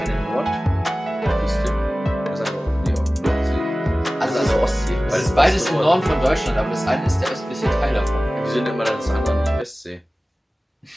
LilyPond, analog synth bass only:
\new Staff \with { instrumentName = "Analog synth bass" } { \clef bass \time 4/4 \key a \lydian \tempo 4 = 75 fis,,16 r16 fis,16 fis,16 r8 a,,4 r8. c,16 d,8 | cis,8 r16 dis,16 r8 gis,,4 b,,8 r8 fis,,8 | fis,,16 r16 fis,16 fis,16 r8 a,,4 r8. c,16 d,8 | }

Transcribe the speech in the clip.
eine Nordküste? Und das andere, nee, Nordsee. Und Also das andere Ostsee. es ist beides Ost im Nord. Norden von Deutschland, aber das eine ist der östliche Teil davon. Wieso nennt man dann das andere nicht Westsee?